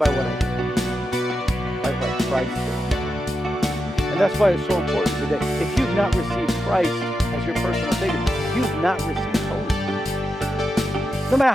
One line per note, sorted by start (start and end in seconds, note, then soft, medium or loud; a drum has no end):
0.00 1.46 B2 loud
0.00 5.73 D5 medium
0.00 11.43 D6 medium
0.05 0.31 B1 loud
0.05 1.09 B2 medium
0.05 1.49 F#3 loud
0.05 0.26 B3 medium
0.05 0.23 D4 medium
0.05 0.93 F#4 medium
0.05 0.22 F#4 medium
0.05 0.93 B4 medium
0.05 2.88 B4 medium
0.05 0.94 D5 loud
0.05 5.73 F#5 medium
0.05 kick loud
0.05 closed hi-hat medium
0.09 1.49 B3 loud
0.23 muted clean electric guitar stroke soft
0.41 0.67 B1 loud
0.41 muted clean electric guitar stroke soft
0.41 kick loud
0.41 closed hi-hat medium
0.59 0.76 B3 medium
0.59 0.75 D4 medium
0.59 0.75 F#4 medium
0.77 1.03 B1 loud
0.77 0.97 B3 medium
0.77 0.94 D4 medium
0.77 0.93 F#4 medium
0.77 snare loud
0.77 closed hi-hat medium
0.77 tambourine medium
0.94 muted clean electric guitar stroke soft
1.12 1.39 B2 loud
1.12 1.86 F#4 medium
1.12 1.86 B4 medium
1.12 1.86 D5 medium
1.12 muted clean electric guitar stroke soft
1.12 closed hi-hat medium
1.30 1.47 B3 medium
1.30 1.47 D4 medium
1.30 1.46 F#4 medium
1.47 1.74 B1 loud
1.47 2.55 B2 medium
1.47 2.58 F#3 medium
1.47 2.53 B3 medium
1.47 muted clean electric guitar stroke medium
1.47 kick medium
1.47 closed hi-hat medium
1.66 muted clean electric guitar stroke soft
1.84 2.10 B1 medium
1.84 2.04 B3 medium
1.84 2.02 D4 medium
1.84 2.01 F#4 loud
1.84 closed hi-hat medium
2.01 2.75 F#4 medium
2.01 2.75 B4 medium
2.01 2.75 E5 medium
2.01 muted clean electric guitar stroke soft
2.20 2.46 B1 medium
2.20 muted clean electric guitar stroke soft
2.20 snare loud
2.20 closed hi-hat loud
2.20 tambourine medium
2.37 2.54 B3 medium
2.37 2.54 D4 medium
2.37 2.55 F#4 medium
2.55 2.91 B1 medium
2.55 2.92 F#3 medium
2.55 2.91 B3 medium
2.55 muted clean electric guitar stroke soft
2.55 open hi-hat medium
2.73 muted clean electric guitar stroke soft
2.89 3.17 D2 loud
2.89 4.33 D3 loud
2.89 3.94 D3 medium
2.89 3.12 A3 medium
2.89 4.34 A3 loud
2.89 3.09 D4 medium
2.89 3.79 F#4 medium
2.89 3.08 F#4 medium
2.89 3.79 A4 medium
2.89 5.74 A4 medium
2.89 3.79 D5 loud
2.89 kick loud
2.89 closed hi-hat medium
2.95 4.36 D4 loud
3.09 muted clean electric guitar stroke soft
3.27 3.53 D2 loud
3.27 muted clean electric guitar stroke soft
3.27 closed hi-hat medium
3.45 3.61 A3 soft
3.45 3.61 D4 medium
3.45 3.61 F#4 medium
3.62 3.89 D2 loud
3.62 3.83 A3 medium
3.62 3.80 D4 medium
3.62 3.79 F#4 loud
3.62 snare loud
3.62 closed hi-hat medium
3.62 tambourine medium
3.80 muted clean electric guitar stroke medium
3.98 4.24 D3 loud
3.98 4.71 F#4 medium
3.98 4.71 A4 medium
3.98 4.72 D5 medium
3.98 muted clean electric guitar stroke soft
3.98 kick medium
3.98 closed hi-hat medium
4.16 4.33 A3 medium
4.16 4.33 D4 medium
4.16 4.32 F#4 medium
4.33 4.60 D2 medium
4.33 5.78 D3 medium
4.33 5.42 A3 medium
4.33 5.40 D4 medium
4.33 muted clean electric guitar stroke soft
4.33 closed hi-hat medium
4.52 muted clean electric guitar stroke soft
4.69 4.96 D2 loud
4.69 4.90 A3 loud
4.69 4.87 D4 loud
4.69 4.86 F#4 loud
4.69 closed hi-hat medium
4.87 5.61 F#4 medium
4.87 5.61 A4 medium
4.87 5.61 D5 loud
4.87 muted clean electric guitar stroke medium
5.06 5.31 D2 loud
5.06 muted clean electric guitar stroke soft
5.06 snare loud
5.06 closed hi-hat loud
5.06 tambourine medium
5.23 muted clean electric guitar stroke soft
5.40 5.67 D2 medium
5.40 5.59 A3 medium
5.40 5.78 A3 medium
5.40 5.76 D4 medium
5.40 5.58 D4 medium
5.40 5.58 F#4 loud
5.40 open hi-hat medium
5.59 5.76 A3 medium
5.59 5.75 D4 medium
5.59 5.75 F#4 medium
5.75 6.03 A#1 loud
5.75 7.18 A#2 loud
5.75 6.80 A#2 medium
5.75 7.20 F3 loud
5.75 5.97 A#3 medium
5.75 5.94 D4 medium
5.75 6.64 F4 medium
5.75 5.94 F4 loud
5.75 6.65 A#4 medium
5.75 8.25 A#4 medium
5.75 8.24 D5 medium
5.75 6.65 D5 loud
5.75 8.25 F5 medium
5.75 kick loud
5.75 closed hi-hat medium
5.80 7.21 A#3 loud
5.95 muted clean electric guitar stroke soft
6.13 6.38 A#1 loud
6.13 muted clean electric guitar stroke soft
6.13 kick loud
6.13 closed hi-hat medium
6.30 6.47 A#3 medium
6.30 6.47 D4 medium
6.30 6.47 F4 medium
6.48 6.74 A#1 loud
6.48 6.69 A#3 medium
6.48 6.66 D4 medium
6.48 6.65 F4 medium
6.48 snare loud
6.48 closed hi-hat medium
6.48 tambourine medium
6.66 muted clean electric guitar stroke soft
6.83 7.10 A#2 loud
6.83 7.57 F4 medium
6.83 7.57 A#4 medium
6.83 7.54 D5 loud
6.83 muted clean electric guitar stroke soft
6.83 closed hi-hat medium
7.02 7.18 A#3 medium
7.02 7.18 D4 medium
7.02 7.18 F4 medium
7.19 7.46 A#1 loud
7.19 8.27 A#2 medium
7.19 8.27 F3 medium
7.19 8.25 A#3 medium
7.19 muted clean electric guitar stroke soft
7.19 kick medium
7.19 closed hi-hat medium
7.38 muted clean electric guitar stroke soft
7.55 7.82 A#1 medium
7.55 7.76 A#3 medium
7.55 7.73 D4 loud
7.55 7.72 F4 loud
7.55 7.72 D5 medium
7.55 closed hi-hat medium
7.73 8.27 F4 medium
7.73 8.27 A#4 medium
7.73 8.26 D5 loud
7.73 7.90 E5 medium
7.73 muted clean electric guitar stroke soft
7.91 8.27 A#1 loud
7.91 8.08 F5 medium
7.91 muted clean electric guitar stroke soft
7.91 snare loud
7.91 closed hi-hat loud
7.91 tambourine medium
8.09 8.27 A#3 medium
8.09 8.26 D4 medium
8.09 8.28 F4 medium
8.09 8.26 A5 medium
8.26 8.79 G1 medium
8.26 9.30 G2 medium
8.26 8.63 D3 medium
8.26 8.62 G3 medium
8.26 9.44 G4 loud
8.26 9.44 A4 medium
8.26 11.43 A4 medium
8.26 9.44 D5 loud
8.26 11.43 D5 medium
8.26 11.43 G5 medium
8.26 8.60 B5 medium
8.26 muted clean electric guitar stroke soft
8.26 kick loud
8.26 open hi-hat medium
8.45 muted clean electric guitar stroke medium
8.61 10.03 G2 loud
8.61 10.06 D3 loud
8.61 8.83 A3 medium
8.61 8.80 D4 medium
8.61 8.79 G4 medium
8.61 closed hi-hat medium
8.66 10.07 G3 loud
8.81 muted clean electric guitar stroke soft
8.99 9.24 G1 loud
8.99 muted clean electric guitar stroke soft
8.99 closed hi-hat medium
9.16 9.33 A3 medium
9.16 9.33 D4 medium
9.16 9.32 G4 medium
9.34 9.60 G1 loud
9.34 9.55 A3 medium
9.34 9.52 D4 medium
9.34 9.51 G4 loud
9.34 snare loud
9.34 closed hi-hat medium
9.34 tambourine medium
9.52 muted clean electric guitar stroke medium
9.69 9.96 G2 loud
9.69 10.43 G4 medium
9.69 10.43 A4 medium
9.69 10.43 D5 loud
9.69 muted clean electric guitar stroke soft
9.69 kick medium
9.69 closed hi-hat medium
9.88 10.04 A3 medium
9.88 10.04 D4 medium
9.88 10.04 G4 medium
10.05 10.31 G1 loud
10.05 11.12 G2 medium
10.05 11.15 D3 medium
10.05 11.10 G3 medium
10.05 muted clean electric guitar stroke soft
10.05 closed hi-hat medium
10.23 muted clean electric guitar stroke soft
10.41 10.67 G1 loud
10.41 10.62 A3 medium
10.41 10.59 D4 medium
10.41 10.58 G4 medium
10.41 closed hi-hat medium
10.59 11.32 G4 medium
10.59 11.32 A4 medium
10.59 11.33 D5 medium
10.59 muted clean electric guitar stroke soft
10.77 11.03 G1 loud
10.77 muted clean electric guitar stroke soft
10.77 snare loud
10.77 closed hi-hat medium
10.77 tambourine medium
10.95 11.12 A3 medium
10.95 11.12 D4 medium
10.95 11.12 G4 medium
11.11 11.39 G1 loud
11.11 11.43 D3 medium
11.11 11.43 G3 medium
11.11 muted clean electric guitar stroke soft
11.11 open hi-hat medium
11.31 muted clean electric guitar stroke soft